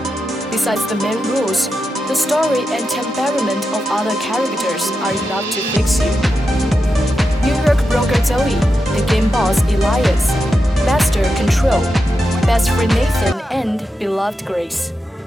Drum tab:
CC |----------------|----------------|----------------|x---------------|
HH |xxoxxxoxxxoxxxox|xxoxxxoxxxoxxxox|xxoxxxoxxxox----|xxoxxxoxxxoxxxox|
SH |xx-xxx-xxx-xxx-x|xx-xxx-xxx-xxx-x|xx-xxx-xxx-x----|xx-xxx-xxx-xxx-x|
CP |----------------|----------------|----------------|----x-------x---|
BD |----------------|----------------|----------------|o---o---o---o---|

CC |----------------|----------------|----------------|
HH |xxoxxxoxxxoxxxox|xxoxxxoxxxoxxxox|xxoxxxoxxxoxxxox|
SH |xx-xxx-xxx-xxx-x|xx-xxx-xxx-xxx-x|xx-xxx-xxx-xxx-x|
CP |----x-------x---|----x-------x---|----x-------x---|
BD |o---o---o---o---|o---o---o---o---|o---o---o---o---|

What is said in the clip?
Besides the main rules, the story and temperament of other characters are enough to fix you. New York broker Zoe, the game boss Elias, Master Control, best friend Nathan, and beloved Grace.